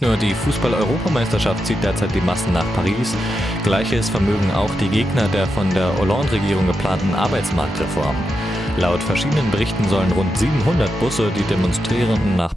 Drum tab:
RD |x-x-x-x-x-x-x-x-|x-x-x-x-x-x-x-x-|x-x-x-x-x-x-x-x-|x-x-x-x-x-x-x-x-|
SD |--------o-------|--------o-------|--------o-------|--------o-------|
BD |o--o------o---o-|o--o------o---o-|o--o------o---o-|o--o------o---o-|

RD |x-x-x-x-x-x-x-x-|x-x-x-x-x-x-x-x-|
SD |---o----o-------|--------o-------|
BD |o--o------o---o-|o--o------o---o-|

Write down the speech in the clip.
nur die Fußball-Europameisterschaft zieht derzeit die Massen nach Paris, gleiches vermögen auch die Gegner der von der Hollande-Regierung geplanten Arbeitsmarktreform. Laut verschiedenen Berichten sollen rund 700 Busse die Demonstrierenden nach